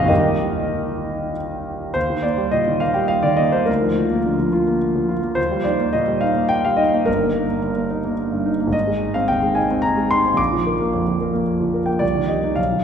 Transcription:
0.00 0.12 A#0 medium
0.00 0.12 A#1 medium
0.00 0.12 D3 soft
0.00 0.12 G#3 soft
0.00 0.13 C4 medium
0.00 0.08 D#5 medium
0.00 0.12 F5 medium
0.05 1.89 D#2 medium
0.05 1.89 D#3 soft
0.05 1.90 G3 soft
0.05 1.91 A#3 soft
0.05 1.34 D#5 medium
0.09 1.31 G4 medium
0.09 1.31 A#4 medium
1.94 3.64 D#2 soft
1.94 2.23 C5 medium
2.10 2.33 D#3 soft
2.23 2.47 A#3 soft
2.23 2.52 D5 medium
2.38 2.61 G3 soft
2.51 2.76 A#2 soft
2.51 2.81 D#5 medium
2.68 2.90 D#3 soft
2.80 3.05 A#3 soft
2.80 2.95 F5 medium
2.94 3.42 G3 soft
2.94 3.09 G5 medium
3.08 3.24 F5 medium
3.23 3.47 D#3 soft
3.23 3.38 D5 medium
3.37 3.62 A#3 soft
3.37 3.52 D#5 medium
3.52 3.68 G3 soft
3.52 3.67 C5 medium
3.65 5.33 D2 medium
3.65 5.36 A#4 medium
3.82 4.05 F3 soft
3.96 4.19 F4 soft
4.11 4.34 A#3 soft
4.26 4.48 D3 soft
4.39 4.62 F3 soft
4.53 4.76 F4 soft
4.66 5.12 A#3 soft
4.95 5.18 F3 soft
5.09 5.31 F4 soft
5.22 5.37 A#3 soft
5.35 7.03 D#2 soft
5.35 5.64 C5 medium
5.51 5.74 G3 soft
5.64 5.88 D#4 soft
5.64 5.93 D5 medium
5.79 6.02 A#3 soft
5.93 6.17 A#2 soft
5.93 6.22 D#5 medium
6.07 6.30 G3 soft
6.21 6.45 D#4 soft
6.21 6.50 F5 medium
6.35 6.81 A#3 soft
6.49 6.64 G5 medium
6.65 6.88 G3 soft
6.65 6.79 F5 medium
6.77 7.01 D#4 soft
6.77 7.06 D#5 medium
6.94 7.07 A#3 soft
7.05 8.70 G1 medium
7.05 8.73 A#4 medium
7.22 7.44 A#3 soft
7.35 7.57 D#4 soft
7.48 7.71 A#3 soft
7.62 7.85 G2 soft
7.76 7.99 A#3 soft
7.91 8.13 D#4 soft
8.05 8.49 A#3 soft
8.32 8.54 G2 soft
8.46 8.68 D#4 soft
8.60 8.74 A#3 soft
8.67 10.31 G#1 soft
8.73 9.14 D#5 medium
8.87 9.09 G#3 soft
9.02 9.23 D#4 soft
9.14 9.37 C4 soft
9.14 9.28 F5 medium
9.28 9.51 D#2 soft
9.28 9.55 G5 medium
9.43 9.64 G#3 soft
9.55 9.78 D#4 soft
9.55 9.83 G#5 medium
9.71 10.15 C4 soft
9.82 10.10 A#5 medium
9.97 10.19 G#3 soft
10.11 10.33 D#4 soft
10.11 10.38 C6 medium
10.25 10.39 C4 soft
10.33 11.96 A#1 soft
10.33 11.88 D6 medium
10.52 10.74 F3 soft
10.66 10.88 A#4 soft
10.80 11.02 A#3 soft
10.94 11.16 F2 soft
11.08 11.29 F3 soft
11.21 11.43 A#4 soft
11.33 11.77 A#3 soft
11.61 11.83 F3 soft
11.74 11.96 A#4 soft
11.86 12.02 A#3 soft
11.86 12.01 G5 medium
11.99 12.55 C2 soft
11.99 12.28 D5 medium
12.15 12.38 D#3 soft
12.28 12.52 G4 soft
12.28 12.57 D#5 soft
12.44 12.58 D#4 soft
12.56 12.84 B1 soft
12.56 12.84 F5 medium
12.72 12.84 D#3 soft

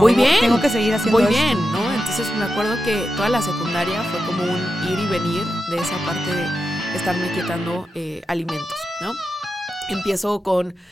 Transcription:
0.09 1.75 A2 medium
0.09 1.75 E3 medium
0.09 1.76 A3 loud
0.09 1.76 C#4 loud
0.09 1.76 E4 loud
0.09 0.58 E5 medium
0.57 1.01 F#5 medium
1.04 1.27 E5 medium
1.27 1.74 C#5 medium
1.75 3.65 D3 loud
1.75 3.66 A3 medium
1.75 3.66 D4 medium
1.75 3.67 F#4 medium
1.75 2.00 D5 medium
1.98 2.46 F#5 loud
2.47 2.94 G#5 medium
2.94 3.19 F#5 loud
3.18 3.63 D5 medium
3.66 5.57 A2 medium
3.66 5.58 E3 loud
3.66 5.58 A3 loud
3.66 5.58 C#4 loud
3.66 3.88 E5 medium
3.70 5.59 E4 loud
3.90 4.35 E5 loud
4.38 4.86 F#5 loud
4.87 5.73 E5 medium
5.79 5.83 C#5 medium
5.83 6.77 G2 medium
5.83 6.78 D3 loud
5.83 6.78 G3 loud
5.83 6.79 B3 loud
5.83 6.79 D4 loud
5.83 6.08 D5 loud
6.07 6.31 F#5 loud
6.32 6.56 G5 loud
6.55 7.47 A5 medium
6.79 7.73 A2 medium
6.79 7.74 E3 medium
6.79 7.74 A3 medium
6.79 7.75 C#4 loud
6.79 7.75 E4 medium
8.49 8.71 D5 medium
8.72 9.27 E5 medium
9.27 9.44 D5 medium
9.44 9.69 G#5 medium
9.69 9.93 F#5 loud
9.94 10.12 E5 medium

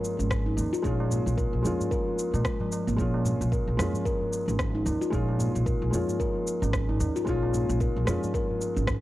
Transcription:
0.00 0.82 G#3 medium
0.00 0.84 C#4 medium
0.00 0.86 F4 loud
0.00 tabla na soft
0.00 tabla tin soft
0.04 shaker medium
0.19 0.58 G#1 medium
0.19 0.30 C#4 medium
0.19 shaker soft
0.30 kick loud
0.30 cross-stick medium
0.30 shaker soft
0.46 0.52 D#4 medium
0.57 0.67 D#2 loud
0.57 tabla na medium
0.57 shaker medium
0.73 1.10 F4 loud
0.73 tabla tin soft
0.73 shaker soft
0.82 1.17 A#1 loud
0.82 1.61 G#3 medium
0.82 1.62 C#4 medium
0.82 1.63 F4 medium
0.82 kick loud
0.82 shaker soft
1.00 tabla na medium
1.10 1.20 A#3 medium
1.10 tabla tin soft
1.10 tabla ge medium
1.10 shaker medium
1.26 1.41 A#1 medium
1.26 shaker soft
1.37 1.63 A#4 medium
1.37 kick loud
1.37 shaker soft
1.53 1.60 A#1 medium
1.62 1.74 F2 medium
1.62 1.79 F3 medium
1.62 2.95 G#3 medium
1.62 2.96 C#4 medium
1.62 2.97 F4 medium
1.62 shaker medium
1.80 tabla tin medium
1.80 tabla ge medium
1.80 shaker soft
1.91 2.00 A#4 medium
1.91 kick medium
1.91 shaker soft
2.19 shaker medium
2.33 2.40 A#2 medium
2.33 2.40 G#3 medium
2.33 tabla na medium
2.33 shaker soft
2.45 kick loud
2.45 cross-stick medium
2.45 shaker soft
2.60 2.70 F3 medium
2.60 tabla na medium
2.60 tabla ge loud
2.72 tabla na medium
2.72 shaker medium
2.87 2.94 G#1 medium
2.87 2.97 A#3 loud
2.87 shaker soft
2.96 3.31 A#1 medium
2.96 3.75 G#3 medium
2.96 3.76 C#4 medium
2.96 kick loud
2.96 shaker soft
3.00 3.77 F4 medium
3.14 tabla na medium
3.24 3.34 A#3 medium
3.24 tabla tin soft
3.24 tabla ge medium
3.24 shaker medium
3.41 3.56 A#1 medium
3.41 shaker soft
3.52 3.78 A#4 medium
3.52 kick loud
3.52 shaker soft
3.68 3.74 A#1 medium
3.77 3.88 F2 medium
3.77 3.93 F3 medium
3.77 5.09 G#3 medium
3.77 5.10 C#4 medium
3.77 5.11 F4 medium
3.77 cross-stick medium
3.77 shaker medium
3.93 tabla tin medium
3.93 tabla ge medium
3.93 shaker soft
4.05 4.14 A#4 medium
4.05 kick loud
4.05 shaker soft
4.21 tabla ge medium
4.32 tabla na soft
4.32 tabla tin soft
4.32 shaker medium
4.48 4.87 G#1 medium
4.48 4.59 C#4 medium
4.48 shaker soft
4.59 kick loud
4.59 cross-stick medium
4.59 shaker soft
4.75 4.81 D#4 medium
4.86 4.95 D#2 medium
4.86 tabla na medium
4.86 shaker medium
5.01 5.38 F4 loud
5.01 tabla tin soft
5.01 shaker soft
5.10 5.45 A#1 loud
5.10 5.89 G#3 medium
5.10 5.90 C#4 medium
5.10 5.91 F4 loud
5.10 kick medium
5.10 shaker soft
5.29 tabla na medium
5.39 5.48 A#3 medium
5.39 tabla tin soft
5.39 tabla ge medium
5.39 shaker medium
5.55 5.70 A#1 medium
5.55 shaker soft
5.66 5.92 A#4 medium
5.66 kick loud
5.66 shaker soft
5.82 5.89 A#1 medium
5.91 6.03 F2 medium
5.91 6.08 F3 medium
5.91 7.23 G#3 medium
5.91 7.24 C#4 medium
5.91 7.25 F4 medium
5.91 shaker medium
6.08 tabla tin medium
6.08 tabla ge medium
6.08 shaker soft
6.20 6.29 A#4 medium
6.20 kick medium
6.20 shaker soft
6.47 shaker medium
6.62 7.02 G#1 loud
6.62 6.73 C#4 medium
6.62 tabla na medium
6.62 shaker soft
6.73 kick loud
6.73 cross-stick medium
6.73 shaker soft
6.89 6.95 D#4 medium
6.89 tabla na medium
6.89 tabla ge medium
7.00 7.10 D#2 medium
7.00 tabla na medium
7.00 shaker medium
7.16 7.53 F4 loud
7.16 shaker soft
7.25 7.60 A#1 medium
7.25 8.03 G#3 medium
7.25 8.04 C#4 medium
7.25 kick medium
7.25 shaker soft
7.29 8.06 F4 loud
7.43 tabla na medium
7.54 7.63 A#3 medium
7.54 tabla tin soft
7.54 tabla ge medium
7.54 shaker medium
7.69 7.84 A#1 loud
7.69 shaker soft
7.80 8.06 A#4 medium
7.80 kick medium
7.80 shaker soft
7.96 8.03 A#1 loud
8.05 8.17 F2 medium
8.05 8.22 F3 medium
8.05 9.01 G#3 medium
8.05 9.01 C#4 medium
8.05 cross-stick medium
8.05 shaker medium
8.09 9.01 F4 medium
8.23 tabla tin medium
8.23 tabla ge medium
8.23 shaker soft
8.34 8.43 A#4 loud
8.34 kick loud
8.34 shaker soft
8.51 tabla ge medium
8.60 tabla na soft
8.60 tabla tin medium
8.60 shaker medium
8.76 9.01 G#1 medium
8.76 8.87 C#4 medium
8.76 shaker soft
8.87 kick loud
8.87 cross-stick medium
8.87 shaker soft

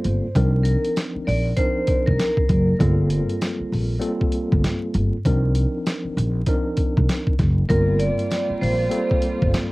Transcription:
0.00 0.26 G3 loud
0.00 0.26 A#3 medium
0.00 0.26 C4 medium
0.00 0.26 F4 medium
0.00 0.27 A4 loud
0.04 0.19 G1 medium
0.04 closed hi-hat medium
0.35 0.74 C2 loud
0.35 1.50 F3 medium
0.35 1.50 C4 medium
0.35 1.50 D4 medium
0.35 1.50 D#4 medium
0.35 1.51 A#4 loud
0.35 kick loud
0.35 closed hi-hat medium
0.64 0.92 A#4 medium
0.64 closed hi-hat medium
0.85 closed hi-hat medium
0.96 snare loud
0.96 closed hi-hat loud
0.96 tambourine medium
1.15 muted upright bass stroke soft
1.27 1.52 A#1 loud
1.27 1.43 D5 medium
1.27 open hi-hat medium
1.56 2.43 F3 medium
1.56 2.44 C4 medium
1.56 2.44 D4 medium
1.56 2.44 D#4 medium
1.56 2.44 A#4 loud
1.56 2.03 C5 medium
1.56 kick loud
1.56 closed hi-hat medium
1.87 kick loud
1.87 closed hi-hat medium
2.06 2.17 C2 medium
2.06 2.76 A#4 medium
2.06 kick loud
2.19 snare loud
2.19 closed hi-hat loud
2.19 tambourine medium
2.37 kick loud
2.49 2.74 F#1 loud
2.49 kick loud
2.49 closed hi-hat medium
2.79 3.19 G1 loud
2.79 3.94 G3 loud
2.79 3.94 A#3 medium
2.79 3.95 C4 medium
2.79 3.95 F4 medium
2.79 3.95 A4 loud
2.79 kick loud
2.79 closed hi-hat medium
3.10 closed hi-hat medium
3.29 closed hi-hat medium
3.41 snare loud
3.41 closed hi-hat medium
3.41 tambourine medium
3.60 muted upright bass stroke soft
3.72 3.96 A#1 medium
3.72 open hi-hat medium
3.99 5.16 G3 medium
3.99 5.16 A#3 medium
3.99 5.16 C4 medium
3.99 5.16 F4 medium
3.99 5.16 A4 loud
3.99 closed hi-hat medium
4.21 kick loud
4.32 closed hi-hat medium
4.52 4.62 G1 medium
4.52 kick loud
4.64 snare loud
4.64 closed hi-hat loud
4.64 tambourine medium
4.94 5.09 G1 loud
4.94 closed hi-hat medium
5.25 5.64 C2 loud
5.25 6.40 F3 medium
5.25 6.40 C4 medium
5.25 6.40 D4 medium
5.25 6.40 D#4 medium
5.25 6.40 A#4 loud
5.25 kick loud
5.25 closed hi-hat medium
5.55 closed hi-hat medium
5.86 snare loud
5.86 closed hi-hat loud
5.86 tambourine medium
6.05 muted upright bass stroke soft
6.17 6.41 A#1 loud
6.17 closed hi-hat medium
6.46 7.33 F3 medium
6.46 7.33 C4 medium
6.46 7.34 D4 medium
6.46 7.34 D#4 medium
6.46 7.34 A#4 loud
6.46 kick loud
6.46 closed hi-hat medium
6.77 kick medium
6.77 closed hi-hat medium
6.97 7.07 C2 medium
6.97 kick loud
7.09 snare loud
7.09 closed hi-hat loud
7.09 tambourine medium
7.27 kick loud
7.39 7.63 F#1 loud
7.39 kick loud
7.39 snare soft
7.39 closed hi-hat medium
7.69 8.09 G1 loud
7.69 8.84 G3 loud
7.69 9.72 G3 medium
7.69 8.84 A#3 medium
7.69 9.72 A#3 medium
7.69 8.84 C4 medium
7.69 9.72 F4 medium
7.69 8.85 F4 medium
7.69 7.97 A#4 loud
7.69 8.85 A#4 loud
7.69 kick loud
7.69 closed hi-hat medium
7.99 8.57 D5 medium
7.99 closed hi-hat medium
8.19 closed hi-hat medium
8.31 snare medium
8.31 closed hi-hat medium
8.31 tambourine medium
8.49 muted upright bass stroke medium
8.61 8.86 A#1 medium
8.61 9.49 C5 medium
8.61 open hi-hat medium
8.89 9.72 G3 loud
8.89 9.72 A#3 medium
8.89 9.72 C4 medium
8.89 9.72 F4 medium
8.89 9.72 A4 loud
8.89 closed hi-hat medium
9.11 kick loud
9.22 closed hi-hat medium
9.42 9.51 G1 medium
9.42 kick loud
9.54 snare loud
9.54 closed hi-hat loud
9.54 tambourine medium

